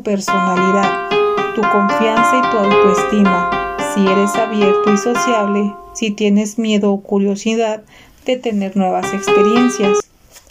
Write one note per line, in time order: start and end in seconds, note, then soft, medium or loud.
0.28 0.56 F4 medium
0.57 1.62 F4 medium
0.83 1.17 G4 loud
1.11 1.43 G#4 medium
1.37 2.43 G4 medium
1.63 2.16 F4 medium
1.89 3.78 D4 medium
2.16 3.25 F4 medium
2.43 2.77 G4 medium
2.64 4.35 C5 medium
2.71 3.03 G#4 medium
2.97 3.51 G4 medium
3.25 4.06 F4 medium
3.52 4.34 G4 medium
3.78 6.21 D4 medium
4.06 5.15 F4 medium
4.34 4.67 G4 medium
4.61 4.93 G#4 medium
4.87 6.91 G4 medium
5.15 7.34 F4 medium
9.03 9.33 G4 medium
9.27 9.62 G#4 loud
9.56 9.89 G4 medium
9.83 10.00 G#4 medium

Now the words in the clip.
personalidad tu confianza y tu autoestima, si eres abierto y sociable, si tienes miedo o curiosidad de tener nuevas experiencias.